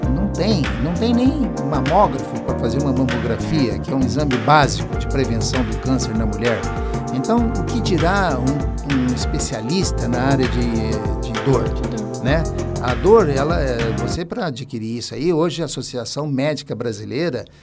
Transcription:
0.00 C2 D#3 A#3 C4 D4 D#4 G4 D5, kick, shaker
0.06 C5
0.35 shaker
0.51 high bongo, low conga, shaker
0.64 kick, clap, shaker
0.95 F2, high bongo, shaker
1.11 A#3 D4 D#4 C5, shaker
1.25 A#1, kick, shaker
1.44 high bongo
1.55 A#3 D4 D#4 C5, shaker
1.71 C2 A#3 D4 D#4, shaker
1.76 C5
1.87 kick, clap, high bongo, shaker
2.05 low conga
2.18 shaker
2.35 high bongo, shaker
2.45 D#2 D#3 F#3 C#4 D#4 F4
2.49 C#5, shaker
2.80 shaker
2.96 high bongo, low conga, shaker
3.10 clap, shaker
3.40 G#2, shaker
3.56 F#3 D#4 F4 C5, shaker
3.70 D2 D3 A3 C4 F#4, shaker
3.88 high bongo
4.01 F#2, low conga, shaker
4.19 C2, shaker
4.30 C4 F#4 A4 D5, clap, high bongo, shaker
4.62 A1, shaker
4.80 high bongo, shaker
4.90 G1 D3 A#3 F4 G4 A4, kick, shaker
4.96 F5
5.10 open hi-hat
5.24 high bongo, shaker
5.41 open hi-hat, low conga, shaker
5.54 kick, clap, shaker
5.72 open hi-hat
5.85 C2, shaker
6.01 A#3 G4 A4 F5, open hi-hat, high bongo, shaker
6.15 F1, kick, shaker
6.33 open hi-hat
6.44 A#3 G4 A4 F5, clap, shaker
6.61 G1 A#3 G4 A4, open hi-hat, shaker
6.66 F5
6.76 kick, shaker
6.94 open hi-hat, high bongo, low conga
7.08 shaker
7.24 open hi-hat, shaker
7.35 G1 A#3 G4 A4, kick, shaker
7.40 F5
7.55 open hi-hat
7.68 high bongo, shaker
7.86 open hi-hat, low conga, shaker
7.99 kick, clap, shaker
8.16 open hi-hat
8.30 C2, shaker
8.45 A#3 G4 A4 E5, open hi-hat, high bongo, shaker
8.60 G1, kick, shaker
8.78 open hi-hat
8.91 D2, clap, low conga, shaker
9.08 open hi-hat, shaker
9.20 A#3 G4 A4 F5, kick, shaker
9.39 open hi-hat, high bongo
9.52 B2 E4, shaker
9.69 open hi-hat, shaker
9.80 A1 B2 G4 A4, kick, shaker
9.85 C5
10.00 open hi-hat
10.13 high bongo, shaker
10.31 open hi-hat, low conga, shaker
10.44 kick, clap, shaker
10.61 open hi-hat
10.74 D2, shaker
10.90 B2 G4 A4 C5, open hi-hat, high bongo, shaker
11.05 G1, kick, shaker
11.23 open hi-hat
11.34 B3 G4 A4 C5, clap, shaker
11.50 A1 B2 G4 A4, open hi-hat
11.54 C5, shaker
11.66 kick, shaker
11.84 open hi-hat, high bongo, low conga
11.98 shaker
12.14 open hi-hat, shaker
12.25 F1 D#3 G#3 C4 F4 G4, kick, shaker
12.30 D#5
12.45 open hi-hat
12.58 high bongo, shaker
12.76 open hi-hat, low conga, shaker
12.89 kick, clap, shaker
13.06 open hi-hat
13.19 A#1, shaker
13.35 G#3 F4 G4 D5, open hi-hat, high bongo, shaker
13.50 F1, kick, shaker
13.67 open hi-hat
13.80 C2, clap, low conga, shaker
13.97 G#3 F4 G4 F5, open hi-hat, shaker
14.11 kick, shaker

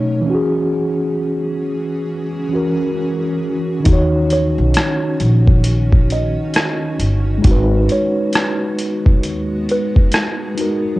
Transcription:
Already playing: B2 A3 D#4 C#5
0.21 E3
0.26 E3 C#4 F#4 G#4
0.30 F#4
0.35 G#4
2.49 E3 C#4
2.53 F#4 A#4
3.80 D#3
3.84 D#2 D#3 C#4 D#4, kick, closed hi-hat
3.88 F#4
3.93 C#5
4.30 C#5, closed hi-hat
4.58 B1
4.74 cross-stick, closed hi-hat
5.20 A#1, closed hi-hat
5.47 kick
5.64 closed hi-hat
5.92 kick
6.10 D#5, closed hi-hat
6.54 cross-stick, closed hi-hat
6.99 G1, closed hi-hat
7.38 G#3
7.42 G#1 G#3 B3 D#4, kick, closed hi-hat
7.47 F#4
7.51 B4
7.89 C#5, closed hi-hat
8.33 cross-stick, closed hi-hat
8.79 closed hi-hat
9.06 B1, kick
9.23 D#2 G#4, closed hi-hat
9.69 B4, closed hi-hat
9.96 kick
10.12 cross-stick, closed hi-hat
10.55 G#3 D#4, closed hi-hat
10.59 F#4 A#4
10.96 F#3

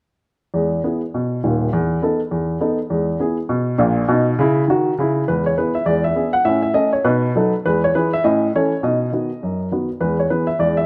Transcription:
0.54 E2 G#3
0.84 B3 E4 G#4
1.14 B2
1.44 D#1 D#2
1.73 E2
2.02 B3 D#4 A4
2.31 E2
2.61 B3 D#4 A4
2.90 E2 G#3
3.20 B3 E4 G#4
3.49 B2
3.78 A#1 A#2
4.08 B2 D#4
4.39 C#3 E4
4.68 D#3 F#4
4.98 C#3 E4
5.28 E2 G#3 B4
5.46 C#5
5.58 B3 E4 G#4 B4
5.75 E5
5.86 E2 G#3 D5
6.04 E5
6.16 B3 D4 G#4
6.33 F#5
6.45 A2 C#4 E5
6.62 E5
6.74 A3 C#4 A4 D#5
6.93 C#5
7.04 B2 D#4 B4
7.35 F#3 D#4 A4
7.66 E2 G#3 B4
7.84 C#5
7.95 E3 E4 G#4 B4
8.13 E5
8.24 A2 C#4 D#5
8.55 E3 C#4 A4 C#5
8.83 B2 D#4 D#5
9.12 D#3 B3 F#4
9.43 F#2
9.71 D#3 B3 F#4
10.01 E2 G#3 B4
10.19 C#5
10.30 E3 B3 G#4 B4
10.47 E5
10.59 E2 G#3 D5
10.77 E5

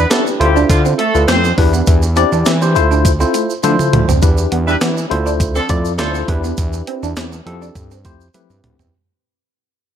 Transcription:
0.10 A3 B3 D4 E4 G4 A4 B4, snare, clap, closed hi-hat, shaker
0.27 muted clean electric guitar stroke, shaker
0.40 D2 G3 E4 F4 G4 A4 C5, closed hi-hat
0.56 D4, shaker
0.69 D3 F3 F4, muted clean electric guitar stroke, kick, closed hi-hat, shaker
0.85 C4, shaker
0.99 A3 A4, closed hi-hat
1.14 D2 E4 F4 A4 B4, shaker
1.28 F2 A3 C4 C5, snare, clap, closed hi-hat, shaker
1.44 muted clean electric guitar stroke, shaker
1.58 E2 D4 E4 G4 B4, kick, open hi-hat
1.74 B3, shaker
1.87 E2, kick, closed hi-hat, shaker
2.03 muted clean electric guitar stroke, shaker
2.16 C4 D4 E4 G4 D5, closed hi-hat, shaker
2.32 E2 D4, shaker
2.46 E3 C4, snare, clap, closed hi-hat, shaker
2.61 D4 E4 G4 C5, muted clean electric guitar stroke, shaker
2.75 D2 E4 F4 A4 C5, closed hi-hat, shaker
2.91 D4, shaker
3.05 muted clean electric guitar stroke, kick, closed hi-hat, shaker
3.20 C4 E4 F4 A4 C5, shaker
3.34 A3, closed hi-hat, shaker
3.50 shaker
3.63 D3 A3 E4 F4 A4 C5, closed hi-hat, high tom, shaker
3.79 muted clean electric guitar stroke, mid tom, shaker
3.93 D2, closed hi-hat, mid tom
4.09 D2 C4, floor tom, shaker
4.22 E2 D4 E4 G4 B4, kick, closed hi-hat, shaker
4.38 muted clean electric guitar stroke, shaker
4.52 E2 B3, closed hi-hat
4.67 G3 D4 E4 B4, shaker
4.81 E3 B3, snare, clap, closed hi-hat, shaker
4.97 muted clean electric guitar stroke, shaker
5.10 D2 E4 F4 A4 C5, closed hi-hat
5.26 D4, shaker
5.40 muted clean electric guitar stroke, kick, closed hi-hat, shaker
5.55 F3 C4 D4 A4, shaker
5.69 F2 A3 E4 F4 A4 D5, kick, closed hi-hat, shaker
5.85 shaker
5.98 D2 F3 A3 D4 E4 F4 A4 C5, snare, clap, closed hi-hat, shaker
6.15 muted clean electric guitar stroke, shaker
6.28 E2 D4 E4 G4 B4, kick, closed hi-hat
6.44 B3, shaker
6.57 E2, kick, closed hi-hat, shaker
6.73 muted clean electric guitar stroke, shaker
6.87 C4, closed hi-hat
7.03 E2 D4, shaker
7.16 E2 C4, snare, clap, closed hi-hat, shaker
7.32 muted clean electric guitar stroke, shaker
7.46 F2 C4 E4 G4 A4, closed hi-hat
7.62 D4, shaker
7.75 G2, muted clean electric guitar stroke, kick, closed hi-hat, shaker
7.91 C4, shaker
8.05 F2 A3 C4 E4 G4 C5, kick, closed hi-hat, shaker
8.21 shaker
8.34 A3 C4 E4 G4 B4, closed hi-hat, high tom, shaker
8.50 G2, muted clean electric guitar stroke, shaker
8.64 D2, closed hi-hat, mid tom
8.79 E2 C4, floor tom, shaker

